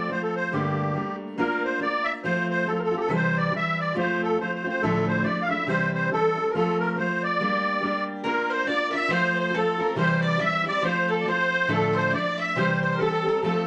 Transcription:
Already playing: D5
0.09 F3 A3 C4 F4 C5
0.23 A4
0.36 C5
0.52 G2 D3 G3 A3 A#3 D4 G4
0.94 G3 A3 A#3 D4
1.38 A#3 D4 F4 A#4
1.64 C5
1.80 A#3 D4 F4 A#4 D5
2.04 E5
2.24 F3 A3 C4 F4 C5
2.50 C5
2.66 F3 A3 C4 F4 A4
2.79 A#4
2.84 A4
2.91 A3 C4 F4
2.97 G4 A4
3.08 C3 E3 G3 C4 E4
3.15 C5
3.38 D5
3.52 E3 G3 C4 E4
3.56 E5
3.80 D5
3.94 F3 A3 C4 F4
3.98 C5
4.23 A4
4.38 F3 A3 C4 C5
4.42 F4
4.54 C5
4.64 A3 C4 F4
4.68 C5
4.82 D2 A2 F3 A3 D4 E4 A4
5.08 C5
5.24 F3 A3 D4 E4 D5
5.42 F5
5.48 A3 D4 E4 E5
5.52 F3
5.66 C3 E3 G3 C4 E4 C5
5.94 C5
6.11 E3 G3 C4 E4 A4
6.36 G3 C4 E4
6.50 A#4
6.54 F3 A3 C4 F4 A4
6.79 A#4
6.97 F3 A3 C4 F4 C5
7.24 D5
7.40 G3 A#3 D4 G4
7.82 G3 A#3 D4 G4
8.24 A#3 D4 F4 A#4
8.49 C5
8.66 A#3 D4 F4 A#4 D5
8.71 D5
8.90 D4 F4 A#4 E5
8.95 E5
9.08 F3 A3 C4 F4 C5
9.13 C5
9.34 C5
9.39 C5
9.52 F3 A3 C4 F4 A4
9.57 A4
9.78 A3 C4 F4 A#4
9.95 C3 E3 G3 C4 E4 C5
10.21 D5
10.26 D5
10.39 E3 G3 C4 E4 E5
10.43 E5
10.64 G3 C4 E4 D5
10.68 D5
10.82 F3 A3 C4 F4 C5
11.08 A4
11.20 D5
11.25 F3 A3 C4 F4 C5
11.41 C5
11.54 C5
11.67 D2 A2 F3 A3 D4 E4 A4
11.72 A4
11.93 C5
11.99 C5
12.11 F3 A3 D4 D5
12.15 E4
12.38 E5
12.56 C3 E3 G3 C4 G4 C5
12.83 C5
12.94 A#4
12.99 E3 G3 C4 G4 A4
13.08 A4
13.14 A4
13.24 G3 C4 G4
13.29 A#4
13.43 F3 A3 C4 F4 A4

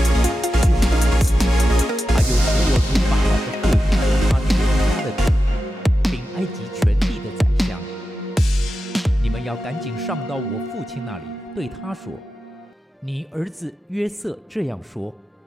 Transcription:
Already playing: A#1 A#3 C#4 F4 G#4 C#5 A#5
0.05 closed hi-hat
0.15 A#1 A#3 C#4 F4 G#4 D#5
0.24 F4 F5, closed hi-hat
0.43 F4 F5, closed hi-hat
0.53 A#1 A#3 C#4 F4 G#4 F5
0.63 A#1 A#3 C#4 F4 G#4 C#5 F5, kick, closed hi-hat
0.82 A#1 A#3 C#4 F4 G#4 F5, snare, closed hi-hat
0.92 D#4 D#5
1.02 closed hi-hat
1.12 A#1 A#3 C#4 F4 G#4 C#5
1.21 kick, closed hi-hat, open hi-hat
1.27 closed hi-hat
1.40 A#1 A#3 C#4 F4 G#4 C#5, snare, closed hi-hat
1.60 closed hi-hat
1.70 A#1 A#3 C#4 F4 G#4 D#5
1.79 closed hi-hat
1.89 A#3 A#4
1.99 closed hi-hat
2.08 A#1 A#3 C#4 F4 G#4 F5
2.18 G#1 G#3 C4 D#4 F#4 C5 D#5, kick, downlifter
2.37 G#1 G#3 C4 D#4 F#4 F5
2.47 D#5
2.67 G#1 G#3 C4 D#4 F#4 C5
2.76 D#5, kick
2.95 G#1 G#3 C4 D#4 F#4 C5, snare
3.06 C5
3.25 G#1 G#3 C4 D#4 F#4 D#5
3.34 D#5
3.53 D#5
3.63 G#1 G#3 C4 D#4 F#4 F5
3.73 G#1 C4 D#4 F#4 D#5, kick
3.92 G#1 G#3 C4 D#4 F#4 F5, snare
4.02 C5
4.21 G#1 G#3 C4 D#4 F#4 C5
4.31 kick
4.50 G#1 G#3 C4 D#4 F#4 C5, snare
4.79 G#1 G#3 C4 D#4 F#4 D#5
4.99 F5
5.08 F#3 F4 A#4
5.18 F#1 A#3 C#4 F4 F#4 F5
5.27 kick
5.85 kick
6.05 snare
6.82 kick
7.02 snare
7.40 kick
7.60 snare
8.37 A#3 F#4 F5, kick, crash
8.95 snare
9.05 kick

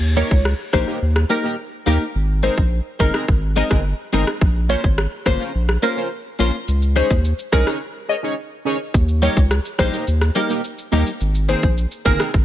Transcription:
Already playing: D#2
0.16 A#3 D#4 G4 A#4 C#5, closed hi-hat
0.31 C#2, kick
0.45 cross-stick
0.73 A#1 A#3 D#4 G4 A#4 C5, kick, cross-stick, closed hi-hat
0.87 A#3 D#4 G4 A#4
1.02 D#2
1.16 cross-stick
1.29 A#3 D#4 G4 A#4, closed hi-hat
1.44 A#3 D#4 G4 A#4
1.86 D#2 A#3 D#4 G4 A#4, closed hi-hat
2.15 G#1
2.43 G#3 C4 D#4 G#4 A#4 C5, closed hi-hat
2.58 A#1, kick
2.99 G1 G#3 C4 D#4 G#4 A#4, kick, closed hi-hat
3.13 C4 D#4 G#4 A#4, cross-stick
3.28 G#1, kick
3.56 G#3 C4 D#4 G#4 A#4 D#5, closed hi-hat
3.70 G1 C4 D#4 G#4 A#4, kick, cross-stick
4.13 G1 G#3 C4 D#4 G#4 A#4, closed hi-hat
4.27 cross-stick
4.41 A#1, kick
4.69 A#3 C#4 F4 A#4 C5 C#5, closed hi-hat
4.84 G#1, kick
4.98 cross-stick
5.26 G1 A#3 C#4 F4 A#4 C5, kick, cross-stick, closed hi-hat
5.40 C#4 F4 A#4 C5
5.55 A#1
5.69 cross-stick
5.82 A#3 C#4 F4 A#4 C5, closed hi-hat
5.96 C#4 F4 A#4 C5
6.39 A#1 A#3 C#4 F4 A#4 C5, closed hi-hat
6.68 C#2, shaker
6.82 shaker
6.95 G#3 C#4 D#4 G#4 C5 C#5, closed hi-hat, shaker
7.10 D#2, kick, shaker
7.25 shaker
7.39 shaker
7.52 C2 G#3 C#4 D#4 G#4 A#4 C#5, kick, cross-stick, closed hi-hat, shaker
7.66 C#4 D#4 G#4 C#5, cross-stick, shaker
8.09 G#4 C#5 D#5
8.23 C#4 D#4 G#4 C#5
8.65 C#4 D#4 G#4 C#5
8.94 D#2, kick, shaker
9.08 shaker
9.22 G3 A#3 D#4 G4 A#4 C#5, closed hi-hat, shaker
9.36 C#2, kick, shaker
9.51 cross-stick, shaker
9.65 shaker
9.78 A#1 G3 A#3 D#4 G4 A#4 C5, kick, cross-stick, closed hi-hat, shaker
9.93 A#3 D#4 G4 A#4, shaker
10.07 D#2, shaker
10.21 cross-stick, shaker
10.35 G3 A#3 D#4 G4 A#4, closed hi-hat, shaker
10.49 A#3 D#4 G4 A#4, shaker
10.64 shaker
10.78 shaker
10.92 D#2 G3 A#3 D#4 G4 A#4, closed hi-hat, shaker
11.06 shaker
11.21 G#1, shaker
11.35 shaker
11.48 D#3 A#3 C4 D#4 G#4 A#4 C5, closed hi-hat, shaker
11.63 A#1, kick, shaker
11.77 shaker
11.91 shaker
12.05 G1 D#3 A#3 C4 G#4 A#4, kick, closed hi-hat, shaker
12.19 C4 D#4 G#4 A#4, cross-stick, shaker
12.34 G#1, kick, shaker

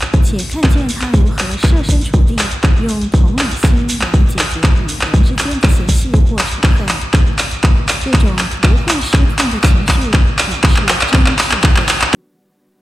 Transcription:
0.01 clap, closed hi-hat, shekere
0.14 kick, closed hi-hat, shekere
0.26 shekere
0.39 open hi-hat, shekere
0.51 closed hi-hat, shekere
0.64 kick, clap, closed hi-hat, shekere
0.77 shekere
0.89 open hi-hat, shekere
1.01 clap, closed hi-hat, shekere
1.14 kick, closed hi-hat, shekere
1.26 shekere
1.38 clap, open hi-hat, shekere
1.51 closed hi-hat, shekere
1.64 kick, clap, closed hi-hat, shekere
1.76 shekere
1.89 kick, open hi-hat, shekere
2.01 closed hi-hat, shekere
2.13 kick, closed hi-hat, shekere
2.27 shekere
2.39 clap, open hi-hat, shekere
2.51 closed hi-hat, shekere
2.64 kick, clap, closed hi-hat, shekere
2.76 shekere
2.89 open hi-hat, shekere
3.01 closed hi-hat, shekere
3.14 kick, closed hi-hat, shekere
3.27 shekere
3.39 clap, open hi-hat, shekere
3.51 closed hi-hat, shekere
3.64 kick, clap, closed hi-hat, shekere
3.76 shekere
3.89 open hi-hat, shekere
4.01 clap, closed hi-hat, shekere
4.14 kick, closed hi-hat, shekere
4.27 shekere
4.39 clap, open hi-hat, shekere
4.52 closed hi-hat, shekere
4.64 kick, clap, closed hi-hat, shekere
4.76 shekere
4.89 open hi-hat, shekere
5.01 clap, closed hi-hat, shekere
5.14 kick, closed hi-hat, shekere
5.26 shekere
5.39 clap, open hi-hat, shekere
5.51 closed hi-hat, shekere
5.64 kick, clap, closed hi-hat, shekere
5.76 shekere
5.89 kick, open hi-hat, shekere
6.01 closed hi-hat, shekere
6.14 kick, closed hi-hat, shekere
6.26 shekere
6.39 clap, open hi-hat, shekere
6.51 closed hi-hat, shekere
6.63 kick, clap, closed hi-hat, shekere
6.76 shekere
6.89 clap, open hi-hat, shekere
7.01 closed hi-hat, shekere
7.14 kick, clap, closed hi-hat, shekere
7.26 shekere
7.38 clap, open hi-hat, shekere
7.51 closed hi-hat, shekere
7.64 kick, clap, closed hi-hat, shekere
7.76 shekere
7.88 clap, open hi-hat, shekere
8.01 closed hi-hat, shekere
8.14 kick, clap, closed hi-hat, shekere
8.26 shekere
8.38 clap, open hi-hat, shekere
8.51 closed hi-hat, shekere
8.64 kick, clap, closed hi-hat, shekere
8.77 shekere
8.89 clap, open hi-hat, shekere
9.01 closed hi-hat, shekere
9.14 kick, clap, closed hi-hat, shekere
9.26 shekere
9.39 clap, open hi-hat, shekere
9.51 closed hi-hat, shekere
9.64 kick, clap, closed hi-hat, shekere
9.76 shekere
9.89 kick, clap, open hi-hat, shekere
10.01 closed hi-hat, shekere
10.13 kick, clap, closed hi-hat, shekere
10.26 shekere
10.39 clap, open hi-hat, shekere
10.51 closed hi-hat, shekere
10.64 kick, clap, closed hi-hat, shekere
10.76 clap, shekere
10.89 clap, open hi-hat, shekere
11.01 clap, closed hi-hat, shekere
11.13 kick, clap, closed hi-hat, shekere
11.26 clap, shekere
11.38 clap, open hi-hat, shekere
11.51 clap, closed hi-hat, shekere
11.64 kick, clap, closed hi-hat, shekere
11.76 clap, shekere
11.88 clap, open hi-hat, shekere
12.02 clap, closed hi-hat, shekere

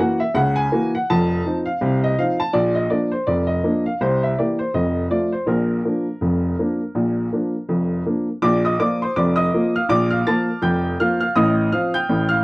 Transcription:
0.00 E3 A#3 F#4 F#5
0.20 E5
0.34 C#2 C#3 F#5
0.56 G#5
0.72 E3 A#3 F#4
0.95 F#5
1.10 F1 F2 A5
1.46 F3 C4 D#4
1.66 F5
1.81 C2 C3
2.04 D#5
2.19 F3 C4 D#4 F5
2.40 A5
2.53 A#1 A#2 D5
2.75 D#5
2.90 F3 A#3 D4 D5
3.12 C5
3.27 F1 F2 D5
3.47 D#5
3.64 F3 A#3 D4
3.86 F5
4.01 C2 C3 C5
4.23 E5
4.38 E3 A#3 G4 D5
4.59 C5
4.74 F1 F2 D#5
5.10 F3 A3 F4 D5
5.32 C5
5.46 A#1 A#2 A#4
5.85 F3 A#3 D4
6.21 F1 F2
6.59 F3 A#3 D4
6.95 A#1 A#2
7.33 F3 A#3 D4
7.69 F1 F2
8.06 F3 A#3 D4
8.42 A#1 A#2 D5 D6
8.65 D#5 D#6
8.80 F3 A#3 F4 D5 D6
9.02 C5 C6
9.16 F1 F2 D5 D6
9.36 D#5 D#6
9.54 F3 A#3 F4
9.76 F5 F6
9.89 A#1 A#2 D5 D6
10.10 F5 F6
10.26 F3 A#3 F4 A5 A6
10.62 F1 F2 G5 G6
11.00 F3 A#3 F4 F5 F6
11.21 F5 F6
11.36 A1 A2 D#5 D#6
11.72 F3 C4 F4 F5 F6
11.94 G5 G6
12.09 A1 A2
12.29 F5 F6

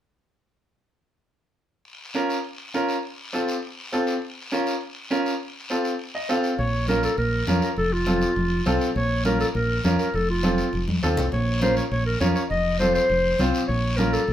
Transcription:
1.85 long guiro
2.14 C#4 F4 A#4, short guiro
2.30 short guiro
2.44 long guiro
2.74 C#4 F4 A#4, short guiro
2.89 short guiro
3.03 long guiro
3.33 C4 F4 A4, short guiro
3.48 short guiro
3.63 long guiro
3.92 C4 F4 A4, short guiro
4.07 short guiro
4.22 long guiro
4.52 C#4 F4 A#4, short guiro
4.66 short guiro
4.81 long guiro
5.11 C#4 F4 A#4, short guiro
5.26 short guiro
5.40 long guiro
5.70 C4 F4 A4, short guiro
5.85 short guiro
5.99 long guiro
6.15 D#5
6.29 C4 F4 A4 F5, short guiro
6.44 short guiro
6.58 A#1 C#5, high conga, long guiro
6.88 C#4 F4 A#4, high conga, short guiro
7.03 A4, short guiro
7.18 A#1 A#4, high conga, long guiro
7.47 F2 C#4 F4 A#4, high conga, short guiro
7.62 A#4, short guiro
7.77 F1 A4, high conga, long guiro
7.93 F4
8.06 C4 F4 A4, high conga, short guiro
8.21 short guiro
8.36 F1, high conga, long guiro
8.66 C2 C4 F4 A4, high conga, short guiro
8.81 short guiro
8.96 A#1 C#5, high conga, long guiro
9.25 C#4 F4 A#4, high conga, short guiro
9.40 A4, short guiro
9.55 A#1 A#4, high conga, long guiro
9.84 F2 C#4 F4 A#4, high conga, short guiro
9.99 A#4, short guiro
10.14 F1 A4, high conga, long guiro
10.30 F4
10.43 C4 F4 A4, high conga, short guiro
10.58 short guiro
10.73 F1, high conga, long guiro
10.88 F2, high conga
11.03 D#2 C4 F4 A4, short guiro
11.17 C2, low conga, short guiro
11.32 A#1 C#5, high conga, long guiro
11.62 C#4 F4 A#4 C5, high conga, short guiro
11.77 C#5, short guiro
11.91 A#1 C#5, high conga, long guiro
12.06 A#4
12.20 F2 C#4 F4 A#4 C#5, high conga, short guiro
12.35 C#5, short guiro
12.50 F1 D#5, high conga, long guiro
12.80 C4 F4 A4 C5, high conga, short guiro
12.94 C5, short guiro
13.10 F1, high conga, long guiro
13.39 C2 C4 F4 C5, high conga, short guiro
13.54 short guiro
13.67 A#1 C#5, high conga, long guiro
13.97 C#4 F4 A#4, high conga, short guiro
14.13 A4, short guiro
14.28 A#1, high conga, long guiro

